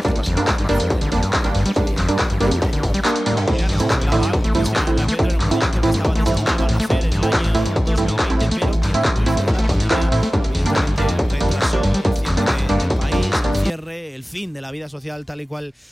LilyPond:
<<
  \new Staff \with { instrumentName = "Synth stab" } { \time 4/4 \key a \phrygian \tempo 4 = 140 <g bes d'>16 r8 <g bes d'>16 r8 <g bes d'>16 r8. <g bes d'>16 r8 <g bes d'>16 r8 | <g bes d'>16 r8 <g bes d'>16 r8 <g bes d'>16 r4 r16 <g bes d'>8 <g bes d'>16 r16 | <a c' e'>16 r8 <a c' e'>16 r8 <a c' e'>16 r8. <a c' e'>16 r8 <a c' e'>16 r8 | <a c' e'>16 r8 <a c' e'>16 r8 <a c' e'>16 r8. <a c' e'>16 r8 <a c' e'>16 r8 |
<a c' e'>16 r8 <a c' e'>16 r8 <a c' e'>16 r8. <a c' e'>16 r8 <a c' e'>16 r8 | <a c' e'>16 r8 <a c' e'>16 r8 <a c' e'>16 r4 r16 <a c' e'>8 <a c' e'>16 r16 | <g bes d'>16 r8 <g bes d'>16 r8 <g bes d'>16 r8. <g bes d'>16 r8 <g bes d'>16 r8 | <g bes d'>16 r8 <g bes d'>16 r8 <g bes d'>16 r8. <g bes d'>16 r8 <g bes d'>16 r8 | }
  \new Staff \with { instrumentName = "Acid bass" } { \clef bass \time 4/4 \key a \phrygian g,16 r16 f,16 g,16 g,16 g,16 g,16 f,16 g,16 d16 f,16 g,16 r8 g,16 g16 | g,16 r16 f,16 g,16 g,16 g,16 g,16 f,16 g,16 d16 g,16 g16 r8 a,16 g,16 | a,16 r16 g,16 a,16 a,16 a,16 a,16 g,16 a,16 a16 g,16 a,16 r8 a,16 a16 | a,16 r16 g,16 a,16 a,16 a,16 a,16 g,16 a,16 a16 g,16 a,16 r8 a,16 a16 |
a,16 r16 g,16 a,16 r16 a,16 a,16 g,16 a,16 a16 g,16 a,16 r8 a,16 a16 | a,16 r16 g,16 a,16 r16 a,16 a,16 g,16 a,16 a16 g,16 a,16 r8 a,16 a16 | g,16 r16 f,16 g,16 r16 g,16 g,16 f,16 g,16 g,16 f,16 g,16 r8 g,16 g16 | g,16 r16 f,16 g,16 r16 g,16 g,16 f,16 g,16 g,16 f,16 g,16 r8 g,16 g16 | }
  \new Staff \with { instrumentName = "Sub bass" } { \clef bass \time 4/4 \key a \phrygian r16 g,,16 g,,16 r8 g,,16 g,,16 r8 g,,16 g,,16 r8 g,,16 g,,16 r16 | r16 g,,16 g,,16 r8 g,,16 g,,16 r8 g,,16 g,,16 r4 r16 | r16 a,,16 a,,16 r8 a,,16 a,,16 r8 a,,16 a,,16 r8 a,,16 a,,16 r16 | r16 a,,16 a,,16 r8 a,,16 a,,16 r8 a,,16 a,,16 r8 a,,16 a,,16 r16 |
r16 a,,16 a,,16 r8 a,,16 a,,16 r8 a,,16 a,,16 r8 a,,16 a,,16 r16 | r16 a,,16 a,,16 r8 a,,16 a,,16 r8 a,,16 a,,16 r8 a,,16 a,,16 r16 | r16 g,,16 g,,16 r8 g,,16 g,,16 r8 g,,16 g,,16 r8 g,,16 g,,16 r16 | r16 g,,16 g,,16 r8 g,,16 g,,16 r8 g,,16 g,,16 r8 g,,16 g,,16 r16 | }
  \new DrumStaff \with { instrumentName = "Drums" } \drummode { \time 4/4 <hh bd cymr>16 <hh sn>16 <hho cymr>16 hh16 <hc hh bd cymr sn>16 <hh sn>16 <hho cymr>16 <hh cymr>16 <hh bd cymr>16 hh16 <hho cymr>16 hh16 <hc hh bd cymr sn>16 <hh sn>16 <hho cymr sn>16 <hh cymr>16 | <hh bd cymr>16 <hh cymr>16 <hc hho cymr>16 hh16 <hc hh bd cymr sn>16 hh16 <hho cymr>16 hh16 <hh bd cymr sn>16 <hh sn>16 <hho bd cymr>16 <hh cymr>16 <hc hh cymr sn>16 <hh sn>16 <hho cymr>16 <hho cymr sn>16 | <cymc hh bd cymr>16 <hh sn>16 <hho cymr>16 hh16 <hc hh bd cymr sn>16 <hh sn>16 <hho cymr>16 <hh cymr>16 <hh bd cymr>16 hh16 <hho cymr>16 hh16 <hc hh bd cymr sn>16 <hh sn>16 <hho cymr sn>16 <hh cymr>16 | <hh bd cymr>16 <hh cymr>16 <hc hho cymr>16 hh16 <hc hh bd cymr sn>16 hh16 <hho cymr>16 <hh sn>16 <hh bd cymr>16 <hh sn>16 hho16 <hh cymr>16 <hc hh bd cymr sn>16 <hh sn>16 <hho cymr>16 hho16 |
<hh bd cymr>16 <hh sn>16 <hho cymr>16 hh16 <hc hh bd cymr sn>16 <hh sn>16 <hho cymr>16 <hh cymr>16 <hh bd cymr>16 hh16 <hho cymr>16 hh16 <hc hh bd cymr sn>16 <hh sn>16 <hho cymr sn>16 <hh cymr>16 | <hh bd cymr>16 <hh cymr>16 <hc hho cymr>16 <hh sn>16 <hc hh bd cymr>16 hh16 <hho cymr>16 <hh sn>16 <hh bd cymr sn>32 <cymr sn>32 <hh cymr sn>32 <cymr sn>32 <hho bd>16 <hh cymr>16 <hc hh bd cymr sn>16 <hh sn>16 <hho cymr>16 hho16 | <hh bd cymr>16 <hh sn>16 <hho cymr>16 hh16 <hc hh bd cymr sn>16 <hh sn>16 <hho cymr>16 <hh cymr>16 <hh bd cymr>16 hh16 <hho cymr>16 hh16 <hc hh bd cymr sn>16 <hh sn>16 <hho cymr sn>16 <hh cymr>16 | <hh bd cymr>16 <hh cymr>16 <hc hho cymr>16 hh16 <hc hh bd cymr sn>16 hh16 <hho cymr>16 <hh sn>16 <hh bd cymr>16 <hh sn>16 hho16 <hh cymr>16 <hc hh bd cymr sn>16 <hh sn>16 <hho cymr>16 hho16 | }
>>